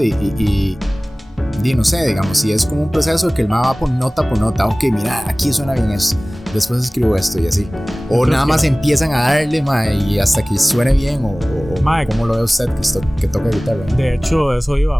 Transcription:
0.11 fingered electric bass B1, grand piano D3 A3 C#4 E4, kick, closed hi-hat
0.47 fingered electric bass A1, kick, closed hi-hat
0.81 snare, closed hi-hat
1.04 closed hi-hat
1.19 closed hi-hat
1.38 fingered electric bass B1, grand piano D3 A3 C#4 E4, kick
1.53 closed hi-hat
1.73 kick
1.88 fingered electric bass B1, kick, closed hi-hat
2.07 grand piano D3 A3 C#4 E4
2.23 snare, closed hi-hat
2.59 fingered electric bass E2, grand piano E3 G3 D4 F#4, kick, closed hi-hat
2.93 grand piano E3 G3 D4 F#4, clean electric guitar E5, kick, closed hi-hat
3.29 kick, closed hi-hat
3.50 clean electric guitar F#5
3.64 clean electric guitar F#5, snare, closed hi-hat
3.86 closed hi-hat
4.02 closed hi-hat
4.20 grand piano E3 G3 D4 F#4, clean electric guitar E5, kick
4.35 fingered electric bass B1, closed hi-hat
4.56 kick
4.70 clean electric guitar A5, kick, closed hi-hat
4.91 grand piano E3 G3 D4 F#4
5.05 snare, closed hi-hat
5.26 kick
5.41 fingered electric bass F#2, grand piano E3 A3 C#4 F#4, closed hi-hat
5.76 grand piano E3 A3 C#4 F#4, kick, closed hi-hat
6.12 fingered electric bass F#2, kick, closed hi-hat
6.33 snare
6.46 snare, closed hi-hat
6.84 closed hi-hat
7.01 fingered electric bass E2, grand piano E3 A3 C#4 F#4, kick
7.18 closed hi-hat
7.38 kick
7.53 fingered electric bass F#2, kick, closed hi-hat
7.72 grand piano E3 A3 C#4 F#4
7.87 snare, closed hi-hat
8.22 fingered electric bass A#1, grand piano E3 A3 C#4 F#4, kick, closed hi-hat
8.58 fingered electric bass B1, grand piano D3 A3 C#4 E4, clean electric guitar E5, kick, closed hi-hat
8.94 kick, closed hi-hat
9.15 clean electric guitar F#5
9.29 clean electric guitar F#5, snare, closed hi-hat
9.51 closed hi-hat
9.66 closed hi-hat
9.85 grand piano D3 A3 C#4 E4, clean electric guitar E5, kick
10.00 fingered electric bass F#1, closed hi-hat
10.21 kick
10.35 clean electric guitar A5, kick, closed hi-hat
10.56 grand piano D3 A3 C#4 E4
10.70 snare, closed hi-hat
10.91 kick
11.06 grand piano D3 A3 C#4 E4, closed hi-hat
11.41 fingered electric bass B1, grand piano D3 A3 C#4 E4, kick, closed hi-hat
11.76 fingered electric bass A1, kick, closed hi-hat
12.11 snare, closed hi-hat
12.33 closed hi-hat
12.49 closed hi-hat
12.67 fingered electric bass B1, grand piano D3 A3 C#4 E4, kick
12.83 closed hi-hat
13.03 kick
13.17 fingered electric bass B1, kick, closed hi-hat
13.37 grand piano D3 A3 C#4 E4
13.52 snare, closed hi-hat
13.88 fingered electric bass E2, grand piano E3 G3 D4 F#4, kick, closed hi-hat
14.22 grand piano E3 G3 D4 F#4, clean electric guitar E5, kick, closed hi-hat

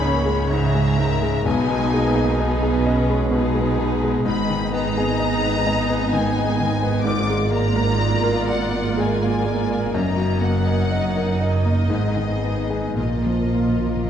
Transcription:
Already playing: double bass section C#2, grand piano C#2 G#2 G#3 G#4 C#5, cello section C#3, viola section A#3, violin section G#4 C#5 B5
0.01 viola section C#4, grand piano C#5
0.26 grand piano G#3
0.49 grand piano G#2, viola section G#3 C#4, violin section G#4 E5 A#5
0.74 grand piano G#3
0.98 grand piano G#2, violin section A#4
1.22 grand piano G#3
1.45 grand piano B1, double bass section B1, cello section B2, viola section G#3 D#4, violin section B4 D#5 G#5
1.69 grand piano B2
1.94 grand piano G#3, viola section A#3
2.16 grand piano G#4
2.39 viola section B3 D#4, violin section G#4 B4, grand piano D#5
2.63 grand piano G#4
2.87 viola section C#4, grand piano D#5
3.10 grand piano G#3
3.31 grand piano B2, violin section G#4 B4
3.35 viola section G#3 D#4
3.55 grand piano G#3
3.78 grand piano B2
4.03 grand piano G#3
4.25 double bass section G#1, grand piano G#2, cello section G#2, viola section B3 D#4, violin section G#4 D#5 B5
4.50 grand piano D#3
4.73 grand piano B3, violin section A#5
4.98 grand piano G#4
5.20 grand piano D#5
5.44 grand piano B4
5.67 grand piano D#5
5.90 grand piano B3
6.13 grand piano D#3, violin section G#5
6.37 grand piano B3
6.60 grand piano D#3
6.83 grand piano B3
7.04 grand piano G#2, viola section A#3 F4, violin section A#4 D5 D6
7.30 grand piano G#3
7.51 grand piano A#3, violin section A#5
7.76 grand piano A#4
7.99 grand piano D5
8.24 grand piano A#4
8.49 grand piano D5, violin section F#5
8.72 grand piano A#3
8.97 grand piano G#3, violin section G#5
9.22 grand piano A#3
9.45 grand piano G#3
9.70 grand piano A#3
9.94 double bass section F#1, cello section F#2, grand piano F#2, viola section D#4, violin section D#5 A#5
10.16 grand piano F#3
10.41 grand piano A#3, violin section F#5
10.68 grand piano A#4
10.91 grand piano D#5
11.17 grand piano A#4
11.40 violin section D#5, grand piano D#5
11.66 grand piano A#3
11.89 double bass section G#1, grand piano G#2, cello section G#2, viola section B3, violin section G#4
12.16 grand piano D#3
12.43 grand piano B3
12.70 grand piano G#4
12.96 double bass section A#1, grand piano A#2, timpani A#2, cello section A#2, viola section A#3 F4, violin section F4 A#4 D#5
13.07 timpani A#2
13.16 timpani A#2
13.25 timpani A#2, grand piano F3
13.34 timpani A#2
13.42 timpani A#2
13.51 timpani A#2
13.55 grand piano A#3
13.59 timpani A#2
13.69 timpani A#2
13.78 timpani A#2
13.83 timpani A#2, grand piano F4
13.96 timpani A#2
14.04 timpani A#2

